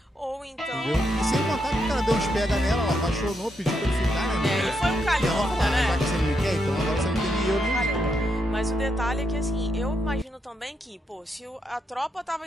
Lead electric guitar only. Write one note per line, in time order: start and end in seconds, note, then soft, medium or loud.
0.59 0.94 E4 medium
0.59 0.94 E5 medium
0.98 1.14 G4 medium
0.98 1.17 G5 medium
1.18 1.52 A4 medium
1.18 1.57 A5 loud
1.56 1.73 A4 medium
1.56 1.76 A5 loud
1.74 1.92 B4 medium
1.74 1.93 B5 loud
1.94 2.29 A4 medium
1.94 2.35 A5 medium
2.34 2.87 G4 medium
2.34 2.88 G5 medium
3.69 4.04 E4 medium
3.69 4.09 E5 medium
4.08 4.25 G4 medium
4.08 4.26 G5 medium
4.28 4.63 A4 medium
4.28 4.67 A5 loud
4.67 5.11 A4 medium
4.67 5.11 A5 loud
5.15 5.22 C5 medium
5.15 5.25 C6 loud
5.25 5.42 B4 medium
5.25 5.45 B5 medium
5.45 6.94 A4 medium
5.45 6.98 A5 medium
7.19 10.22 C6 medium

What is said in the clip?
Ou então. Entendeu? E sem contar que o cara deu uns pega nela, ela apaixonou, pediu pra ele ficar, né, amiga? É, ele foi um calhorda, falou, ah, né? Já que você não me quer, então agora você não tem nem eu, um nem calhorda. Mas o detalhe é que, assim, eu imagino também que, pô, se a tropa tava